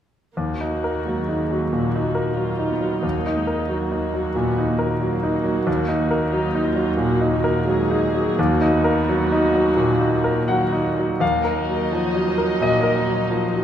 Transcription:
0.36 2.99 D#2 soft
0.36 1.69 D#2 soft
0.36 1.02 A#3 soft
0.36 1.68 F#4 soft
0.60 0.97 D#4 soft
0.84 1.20 A#4 soft
1.05 1.42 F#3 soft
1.05 1.72 G#3 soft
1.28 1.64 D#4 soft
1.51 1.86 F#3 soft
1.72 2.07 A#2 soft
1.72 2.36 A#3 soft
1.72 2.36 F#4 soft
1.95 2.29 D#4 soft
2.15 2.50 A#4 soft
2.36 2.72 F#3 soft
2.36 2.69 A#3 soft
2.36 3.03 F4 soft
2.59 2.94 D#4 soft
2.70 3.03 B3 soft
2.81 3.17 F#3 soft
3.02 4.33 D#2 soft
3.02 5.64 D#2 soft
3.02 3.36 A#3 soft
3.02 3.69 D#4 soft
3.26 3.62 D#4 soft
3.37 3.71 G#3 soft
3.47 3.84 A#4 soft
3.68 4.05 F#3 soft
3.68 4.37 A#3 soft
3.68 5.02 F#4 soft
3.91 4.27 D#4 soft
4.14 4.50 F#3 soft
4.36 4.72 A#2 soft
4.36 4.71 B3 soft
4.58 4.93 D#4 soft
4.70 6.31 A#3 soft
4.79 5.14 A#4 soft
5.00 5.36 F#3 soft
5.00 6.30 F#4 soft
5.23 5.58 D#4 soft
5.44 5.66 F#3 soft
5.67 6.94 D#2 soft
5.67 8.34 D#2 soft
5.88 6.23 D#4 soft
6.11 6.45 A#4 soft
6.32 6.67 F#3 soft
6.32 7.64 A#3 soft
6.32 6.65 D#4 soft
6.55 6.89 D#4 soft
6.65 6.98 F4 soft
6.75 7.11 F#3 soft
6.97 7.34 A#2 soft
6.97 7.31 F#4 soft
7.21 7.57 D#4 soft
7.33 7.66 F#4 soft
7.44 7.81 A#4 soft
7.66 8.05 F#3 soft
7.66 8.36 G#3 medium
7.66 8.37 G#4 soft
7.90 8.28 D#4 soft
8.14 8.52 F#3 soft
8.38 10.97 D#2 medium
8.38 9.74 D#2 medium
8.38 8.73 A#3 medium
8.38 10.46 F#4 medium
8.61 8.98 D#4 soft
8.73 9.77 B3 medium
8.84 9.22 A#4 soft
9.09 9.45 F#3 soft
9.32 9.69 D#4 soft
9.55 9.92 F#3 soft
9.77 10.14 A#2 soft
9.77 10.47 A#3 soft
10.01 10.38 D#4 soft
10.24 10.62 A#4 soft
10.48 10.88 F#3 soft
10.48 10.99 A#3 soft
10.48 10.99 F#4 soft
10.48 11.18 F#5 soft
10.72 11.12 D#4 soft
10.98 11.22 F#3 soft
11.20 12.57 D#2 soft
11.20 11.81 D#2 soft
11.20 13.64 F#3 soft
11.20 11.37 A#3 soft
11.20 13.64 D#4 soft
11.20 13.64 D#5 soft
11.20 12.58 F5 medium
11.38 11.57 D#4 soft
11.44 11.83 A#4 soft
11.57 11.75 F#4 soft
11.69 12.07 F#3 soft
11.75 11.93 A#4 soft
11.93 12.16 F3 soft
11.93 12.11 F#4 soft
12.11 12.28 D#4 soft
12.16 12.52 F#3 soft
12.28 12.45 A#3 soft
12.38 12.75 A#4 soft
12.44 12.61 D#4 soft
12.61 12.97 A#2 soft
12.61 13.19 A#2 soft
12.61 12.78 F#4 soft
12.61 13.60 D#5 soft
12.79 12.96 A#4 soft
12.83 13.20 A#4 soft
12.95 13.12 F#4 soft
13.06 13.43 F#3 soft
13.13 13.30 D#4 soft
13.30 13.53 F3 soft
13.30 13.47 A#3 soft
13.47 13.64 D#4 soft
13.54 13.64 F#3 soft

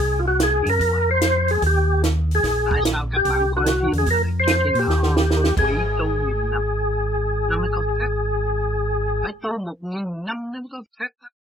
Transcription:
0.00 0.62 C2 medium
0.00 0.21 G#4 medium
0.19 0.26 F4 medium
0.28 0.40 F#4 medium
0.40 0.69 G#4 medium
0.40 snare medium
0.40 closed hi-hat medium
0.66 0.79 F#2 medium
0.66 1.10 A#4 medium
0.66 open hi-hat soft
0.80 1.58 F2 medium
0.80 kick soft
0.80 open hi-hat soft
1.11 1.51 C5 loud
1.21 snare medium
1.21 closed hi-hat medium
1.48 1.64 G#4 medium
1.48 open hi-hat soft
1.62 2.40 D#2 medium
1.62 kick soft
1.62 open hi-hat soft
1.67 2.02 G4 medium
2.04 snare medium
2.04 closed hi-hat medium
2.31 2.83 G#4 medium
2.31 open hi-hat soft
2.43 3.21 A#1 medium
2.43 kick soft
2.43 snare soft
2.43 open hi-hat soft
2.71 kick medium
2.85 snare medium
2.85 closed hi-hat medium
3.16 3.52 G4 loud
3.25 3.89 C2 medium
3.25 kick soft
3.25 open hi-hat soft
3.57 3.93 F#4 medium
3.66 snare medium
3.66 closed hi-hat medium
3.92 4.06 E2 medium
3.92 open hi-hat soft
3.98 4.09 G#4 medium
4.06 4.71 F2 medium
4.06 kick soft
4.06 open hi-hat soft
4.11 4.22 A#4 medium
4.40 4.79 C5 loud
4.47 snare medium
4.47 closed hi-hat medium
4.74 4.88 A#2 medium
4.74 open hi-hat soft
4.79 5.55 G4 medium
4.88 5.52 D#2 medium
4.88 snare soft
5.03 snare soft
5.17 snare medium
5.30 snare medium
5.44 snare medium
5.57 9.24 G#1 medium
5.57 9.26 G#4 medium
5.57 kick medium
5.57 crash medium

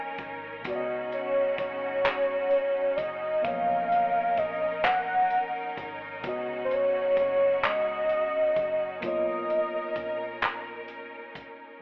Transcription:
0.00 0.15 A#1 medium
0.00 0.62 F3 medium
0.00 0.61 A#3 medium
0.00 0.60 B3 medium
0.00 11.77 C#4 medium
0.00 0.61 D#4 medium
0.00 0.63 A#4 medium
0.00 0.63 C#5 medium
0.00 0.64 D#5 medium
0.00 0.32 G#5 loud
0.18 0.66 G#1 medium
0.18 kick medium
0.18 closed hi-hat medium
0.62 1.54 C#2 loud
0.62 3.39 C#3 medium
0.62 3.42 C#3 medium
0.62 3.40 B3 medium
0.62 11.77 D#4 medium
0.62 3.42 F#4 medium
0.62 kick loud
0.62 closed hi-hat medium
0.67 3.41 F#4 medium
0.67 0.74 D5 medium
0.76 3.46 D#5 medium
1.12 1.56 C#5 medium
1.12 closed hi-hat soft
1.58 2.06 F#1 medium
1.58 2.98 C#5 loud
1.58 kick medium
1.58 closed hi-hat medium
2.05 2.94 C#2 loud
2.05 clap loud
2.05 closed hi-hat medium
2.51 closed hi-hat soft
2.96 3.41 F#1 medium
2.96 3.45 D#5 medium
2.96 kick medium
2.96 closed hi-hat medium
3.42 4.34 B1 loud
3.42 6.20 F3 medium
3.42 6.19 A#3 medium
3.42 6.18 B3 medium
3.42 6.20 A#4 medium
3.42 4.40 F5 loud
3.42 kick loud
3.42 closed hi-hat medium
3.48 6.21 C#5 medium
3.48 6.22 D#5 medium
3.92 closed hi-hat soft
4.37 5.73 A#1 medium
4.37 4.83 D#5 loud
4.37 kick medium
4.37 closed hi-hat medium
4.84 5.85 F#5 loud
4.84 clap loud
4.84 closed hi-hat medium
5.30 closed hi-hat soft
5.77 6.24 G#1 medium
5.77 kick medium
5.77 closed hi-hat medium
6.22 7.13 C#2 loud
6.22 8.98 C#3 medium
6.22 9.00 C#3 medium
6.22 8.99 B3 medium
6.22 9.00 F#4 medium
6.22 kick loud
6.22 closed hi-hat medium
6.27 9.00 F#4 medium
6.27 9.01 D#5 medium
6.64 6.74 C5 medium
6.71 7.18 C#5 loud
6.71 closed hi-hat soft
7.17 7.59 F#1 loud
7.17 7.66 C#5 loud
7.17 kick medium
7.17 closed hi-hat medium
7.63 8.52 C#2 loud
7.63 9.03 D#5 loud
7.63 clap loud
7.63 closed hi-hat medium
8.09 closed hi-hat soft
8.56 8.99 F#1 medium
8.56 kick medium
8.56 closed hi-hat medium
9.01 9.92 B1 loud
9.01 11.77 A#3 medium
9.01 11.77 B3 medium
9.01 11.78 F4 medium
9.01 kick loud
9.01 closed hi-hat medium
9.05 11.80 A#4 medium
9.05 11.79 C#5 medium
9.05 10.86 D#5 loud
9.05 11.80 D#5 medium
9.50 closed hi-hat soft
9.96 11.36 A#1 medium
9.96 kick medium
9.96 closed hi-hat medium
10.42 clap loud
10.42 closed hi-hat medium
10.88 closed hi-hat soft
11.35 11.78 G#1 medium
11.35 kick medium
11.35 closed hi-hat medium

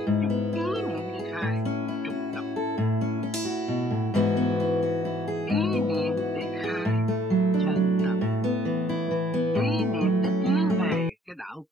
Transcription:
0.00 0.52 E4 soft
0.07 1.40 G#2 medium
0.30 1.40 B3 soft
0.53 0.97 E4 soft
0.76 1.19 F#4 soft
0.97 1.88 E4 soft
1.19 1.39 G#4 soft
1.42 2.75 A2 medium
1.65 2.75 C#4 soft
1.88 2.33 E4 soft
2.10 2.56 F#4 soft
2.33 3.23 E4 soft
2.56 2.76 A4 soft
2.78 3.89 A2 medium
3.01 3.22 C#4 soft
3.23 3.34 C#4 soft
3.34 4.13 E4 soft
3.45 4.16 F#4 soft
3.68 3.91 B2 soft
3.91 4.13 A2 medium
4.14 5.46 G#2 medium
4.14 6.85 E3 medium
4.14 4.36 B3 medium
4.14 4.60 E4 medium
4.14 4.82 F#4 medium
4.37 5.47 B3 soft
4.60 5.04 E4 medium
4.83 5.27 F#4 medium
5.05 5.47 E4 soft
5.28 5.47 G#4 medium
5.50 6.82 G#2 medium
5.73 6.82 B3 medium
5.94 6.39 E4 soft
6.17 6.62 F#4 soft
6.41 6.82 E4 soft
6.64 6.83 G#4 soft
6.85 8.21 A2 medium
7.08 7.99 A3 soft
7.30 7.75 F#3 medium
7.54 8.18 D4 soft
7.76 8.18 F#3 medium
7.99 8.43 A3 medium
8.21 9.53 A2 medium
8.44 9.32 B3 medium
8.65 9.10 E3 medium
8.89 9.53 E4 medium
9.11 9.56 E3 medium
9.34 9.53 B3 medium
9.55 10.88 A2 medium
9.79 10.69 A3 medium
10.01 10.45 F#3 medium
10.24 10.91 C#4 medium
10.46 10.88 F#3 medium
10.70 10.92 A3 medium
10.91 11.09 E3 medium

